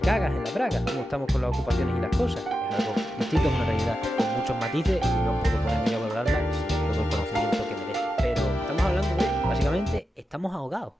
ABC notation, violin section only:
X:1
M:4/4
L:1/8
Q:"Swing 16ths" 1/4=72
K:Cmix
V:1 name="Violin section"
z8 | [K:F] [Dcf]4 [A,Fd]3 [DBf]- | [DBf]4 [Edg]2 [CBe]2 |]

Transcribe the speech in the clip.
cagas en la braga, como estamos con las ocupaciones y las cosas. Es algo distinto, es una realidad con muchos matices y no puedo ponerme yo a valorarla sin todo el conocimiento que merece. Pero estamos hablando de, básicamente, estamos ahogados.